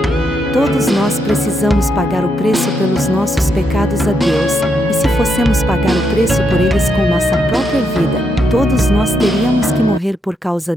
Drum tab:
SD |----o-------o---|----o-------o---|----o-------o---|
FT |o--o--o-o-----o-|o--o--o-o-----oo|o--o--o-o-----o-|
BD |o-------o-------|o-------o-o-----|o-------o-o-----|